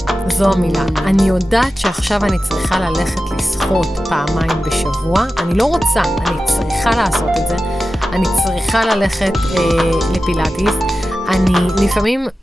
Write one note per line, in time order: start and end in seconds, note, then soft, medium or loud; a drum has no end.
0.00 0.27 G1 medium
0.00 12.05 G4 medium
0.00 0.30 C5 medium
0.00 2.29 F5 medium
0.08 0.41 G3 medium
0.08 0.41 A#3 medium
0.08 0.41 F4 medium
0.08 0.41 A4 loud
0.08 clap loud
0.08 closed hi-hat medium
0.30 0.76 G1 medium
0.30 finger snap medium
0.30 open hi-hat medium
0.44 0.72 G3 medium
0.44 0.72 A#3 medium
0.44 0.72 F4 medium
0.44 0.72 A4 medium
0.44 closed hi-hat soft
0.52 closed hi-hat medium
0.69 12.05 C5 medium
0.74 1.15 F1 medium
0.74 0.87 G3 medium
0.74 0.87 A#3 medium
0.74 0.87 F4 medium
0.74 0.87 A4 loud
0.74 finger snap medium
0.74 open hi-hat medium
0.88 kick loud
0.96 1.09 G3 medium
0.96 1.09 A#3 medium
0.96 1.09 F4 medium
0.96 1.09 A4 medium
0.96 clap loud
0.96 closed hi-hat medium
1.18 1.78 G1 loud
1.18 1.31 G3 medium
1.18 1.31 A#3 medium
1.18 1.31 F4 medium
1.18 1.31 A4 loud
1.18 open hi-hat medium
1.41 closed hi-hat medium
1.63 finger snap medium
1.63 kick loud
1.63 open hi-hat medium
1.76 1.83 F1 loud
1.76 closed hi-hat medium
1.85 clap loud
1.85 closed hi-hat medium
1.98 2.08 A#1 loud
1.98 kick medium
2.07 2.25 G1 medium
2.07 finger snap medium
2.07 open hi-hat medium
2.21 2.28 G3 medium
2.21 2.28 A#3 medium
2.21 2.28 F4 medium
2.21 2.28 A4 medium
2.21 closed hi-hat soft
2.29 2.47 G1 loud
2.29 2.40 E6 loud
2.29 kick loud
2.29 closed hi-hat medium
2.51 2.92 G1 medium
2.51 2.63 G3 medium
2.51 2.63 C4 medium
2.51 2.63 E4 medium
2.51 2.63 A4 loud
2.51 2.67 D6 medium
2.51 finger snap soft
2.51 open hi-hat medium
2.65 kick loud
2.73 2.85 G3 medium
2.73 2.85 C4 medium
2.73 2.85 E4 medium
2.73 2.85 A4 medium
2.73 clap loud
2.73 closed hi-hat medium
2.86 2.98 C6 medium
2.95 3.48 G1 loud
2.95 3.28 G3 medium
2.95 3.28 C4 medium
2.95 3.28 E4 medium
2.95 3.28 A4 medium
2.95 open hi-hat medium
3.09 kick medium
3.17 3.33 C6 medium
3.17 closed hi-hat medium
3.31 3.59 G3 medium
3.31 3.59 C4 medium
3.31 3.59 E4 medium
3.31 3.59 A4 medium
3.39 finger snap medium
3.39 kick loud
3.39 open hi-hat loud
3.53 4.02 G1 medium
3.53 closed hi-hat medium
3.61 3.94 G3 loud
3.61 3.94 C4 medium
3.61 3.94 E4 medium
3.61 3.94 A4 loud
3.61 clap loud
3.61 closed hi-hat medium
3.75 3.87 A5 medium
3.83 finger snap medium
3.83 open hi-hat medium
3.97 4.25 G3 medium
3.97 4.25 A#3 medium
3.97 4.25 F4 medium
3.97 4.25 A4 medium
3.97 closed hi-hat soft
4.05 4.21 D6 medium
4.05 closed hi-hat medium
4.27 4.68 G1 medium
4.27 4.40 G3 loud
4.27 4.40 A#3 medium
4.27 4.40 F4 medium
4.27 4.40 A4 loud
4.27 finger snap medium
4.27 open hi-hat loud
4.41 kick loud
4.49 4.62 G3 medium
4.49 4.62 A#3 medium
4.49 4.62 F4 medium
4.49 4.62 A4 medium
4.49 clap loud
4.49 closed hi-hat medium
4.63 4.70 E6 medium
4.71 5.31 G1 loud
4.71 4.84 G3 loud
4.71 4.84 A#3 medium
4.71 4.84 F4 medium
4.71 4.84 A4 loud
4.71 open hi-hat medium
4.85 9.35 F5 medium
4.85 4.97 C6 medium
4.94 closed hi-hat medium
5.16 5.32 E6 medium
5.16 finger snap medium
5.16 kick loud
5.16 open hi-hat loud
5.29 5.36 F1 loud
5.29 closed hi-hat medium
5.38 clap loud
5.38 closed hi-hat medium
5.51 5.61 A#1 loud
5.51 kick medium
5.60 5.78 G1 medium
5.60 finger snap soft
5.60 open hi-hat medium
5.74 5.81 G3 medium
5.74 5.81 A#3 medium
5.74 5.81 F4 medium
5.74 5.81 A4 medium
5.74 closed hi-hat soft
5.82 6.05 G1 loud
5.82 5.93 A#5 loud
5.82 kick loud
5.82 closed hi-hat medium
6.03 6.45 F1 medium
6.03 6.16 F3 medium
6.03 6.16 C4 medium
6.03 6.16 D4 medium
6.03 6.16 A#4 loud
6.03 6.19 A5 medium
6.03 finger snap medium
6.03 open hi-hat loud
6.17 kick medium
6.26 6.38 F3 medium
6.26 6.38 C4 medium
6.26 6.38 D4 medium
6.26 6.38 A#4 medium
6.26 clap loud
6.26 closed hi-hat medium
6.39 6.51 G5 medium
6.48 7.01 G1 loud
6.48 6.80 F3 medium
6.48 6.80 C4 medium
6.48 6.81 D4 medium
6.48 6.81 A#4 medium
6.48 open hi-hat medium
6.62 kick medium
6.70 6.86 G5 medium
6.70 closed hi-hat medium
6.84 7.12 F3 medium
6.84 7.12 C4 medium
6.84 7.12 D4 medium
6.84 7.12 A#4 medium
6.92 finger snap medium
6.92 kick loud
6.92 open hi-hat loud
7.06 7.33 G1 medium
7.06 closed hi-hat medium
7.14 7.47 G3 loud
7.14 7.47 A#3 medium
7.14 7.47 F4 medium
7.14 7.47 A4 loud
7.14 clap loud
7.14 closed hi-hat medium
7.28 7.40 F5 medium
7.36 7.82 G1 medium
7.36 finger snap medium
7.36 open hi-hat medium
7.50 7.78 G3 medium
7.50 7.78 A#3 medium
7.50 7.78 F4 medium
7.50 7.78 A4 medium
7.50 closed hi-hat soft
7.58 7.74 A5 medium
7.58 closed hi-hat medium
7.80 8.21 F1 medium
7.80 7.93 G3 loud
7.80 7.93 A#3 medium
7.80 7.93 F4 medium
7.80 7.93 A4 loud
7.80 finger snap medium
7.80 open hi-hat loud
7.94 kick loud
8.02 8.15 G3 medium
8.02 8.15 A#3 medium
8.02 8.15 F4 medium
8.02 8.15 A4 medium
8.02 clap loud
8.02 closed hi-hat medium
8.16 8.23 A#5 medium
8.24 8.77 G1 loud
8.24 8.37 G3 medium
8.24 8.37 A#3 medium
8.24 8.37 F4 medium
8.24 8.37 A4 loud
8.24 open hi-hat medium
8.38 8.50 G5 medium
8.38 kick medium
8.47 closed hi-hat medium
8.68 8.84 A5 loud
8.68 finger snap medium
8.68 kick loud
8.68 open hi-hat loud
8.82 clap medium
8.82 closed hi-hat medium
8.91 clap loud
8.91 closed hi-hat medium
9.04 kick medium
9.13 9.23 G1 medium
9.13 finger snap medium
9.13 open hi-hat medium
9.26 9.34 G3 medium
9.26 9.34 A#3 medium
9.26 9.34 F4 medium
9.26 9.34 A4 medium
9.26 closed hi-hat soft
9.35 9.53 G1 loud
9.35 9.46 E6 medium
9.35 kick loud
9.35 crash loud
9.35 impact medium
9.57 9.98 G1 medium
9.57 9.69 G3 loud
9.57 9.69 C4 medium
9.57 9.69 E4 medium
9.57 9.69 A4 loud
9.57 9.73 D6 medium
9.57 finger snap medium
9.57 open hi-hat loud
9.70 kick loud
9.70 closed hi-hat medium
9.79 9.91 G3 medium
9.79 9.91 C4 medium
9.79 9.91 E4 medium
9.79 9.91 A4 medium
9.79 clap loud
9.92 10.04 C6 medium
9.92 closed hi-hat soft
10.01 10.54 G1 loud
10.01 10.33 G3 medium
10.01 10.33 C4 medium
10.01 10.33 E4 medium
10.01 10.33 A4 medium
10.01 open hi-hat loud
10.15 kick medium
10.15 closed hi-hat medium
10.23 10.39 C6 medium
10.23 closed hi-hat soft
10.37 10.65 G3 medium
10.37 10.65 C4 medium
10.37 10.65 E4 medium
10.37 10.65 A4 medium
10.45 finger snap medium
10.45 kick loud
10.45 open hi-hat loud
10.59 11.08 G1 medium
10.59 closed hi-hat medium
10.67 11.00 G3 loud
10.67 11.00 C4 medium
10.67 11.00 E4 medium
10.67 11.00 A4 loud
10.67 clap loud
10.81 10.93 A5 medium
10.81 closed hi-hat medium
10.89 finger snap medium
10.89 open hi-hat medium
11.03 11.31 G3 medium
11.03 11.31 A#3 medium
11.03 11.31 F4 medium
11.03 11.31 A4 medium
11.03 closed hi-hat medium
11.11 11.27 D6 medium
11.33 11.74 G1 medium
11.33 11.46 G3 loud
11.33 11.46 A#3 medium
11.33 11.46 F4 medium
11.33 11.46 A4 loud
11.33 finger snap medium
11.33 open hi-hat loud
11.47 kick loud
11.47 closed hi-hat medium
11.55 11.68 G3 medium
11.55 11.68 A#3 medium
11.55 11.68 F4 medium
11.55 11.68 A4 medium
11.55 clap loud
11.67 12.05 F5 medium
11.67 11.76 E6 medium
11.67 closed hi-hat soft
11.77 12.05 G1 loud
11.77 11.90 G3 medium
11.77 11.90 A#3 medium
11.77 11.90 F4 medium
11.77 11.90 A4 loud
11.77 open hi-hat loud
11.91 12.03 C6 medium
11.91 closed hi-hat medium
12.00 closed hi-hat soft